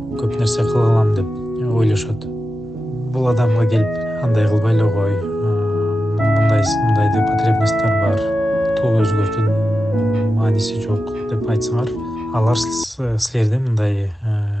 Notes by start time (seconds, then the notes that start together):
Already playing: C#2 E3 C#4
0.10 B1 G#4
0.64 D#3 F#4
1.16 B3 F#4
1.69 D#3 F#4
2.23 B3 F#4
2.75 D#3 F#4
3.27 E2 B4
3.75 E3 G#4 D#5
4.24 B3 G#4 C#5
4.72 E3 G#4 B4
5.21 B3 G#4
5.72 E3 G#4
6.19 C#2 E5
6.66 E3 E4 G#5
7.13 A3 E4 F#5
7.60 E3 E4 E5
8.05 A3 E4 C#5
8.52 E3 E4
8.99 A1 A4
9.46 E3 E4 C#5
9.92 A#1 B4
10.41 F#3 E4 A#4
10.89 B1 G#4
11.40 A3 D#4 F#4
11.93 E2 E4
12.46 G#3 E4